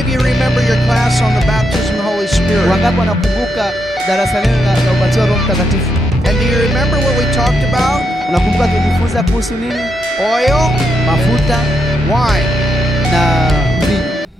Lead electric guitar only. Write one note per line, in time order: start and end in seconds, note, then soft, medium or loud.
0.20 0.98 D5 medium
0.96 1.42 F#5 loud
1.42 1.73 E5 loud
1.73 2.89 D5 medium
3.24 4.02 D5 medium
3.97 4.45 F#5 loud
4.43 5.45 D5 medium
6.25 6.67 B4 medium
6.71 7.49 D5 medium
7.47 7.75 E5 loud
7.76 8.21 F#5 loud
8.22 8.93 F#5 loud
9.71 10.44 E5 loud
10.44 10.75 F#5 loud
10.75 10.94 F5 medium
10.94 11.23 E5 medium
11.19 11.93 D5 medium
12.28 13.07 D5 medium
13.05 13.47 F#5 loud
13.51 13.82 E5 loud
13.82 14.25 D5 medium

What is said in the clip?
of you remember your class on the baptism of the Holy Spirit? Wangapi wanakumbuka darasa lenu la, la ubatizo wa Roho Mtakatifu? And do you remember what we talked about? Unakumbuka tulijifunza kuhusu nini? Oil, Mafuta wine. na mvinyo.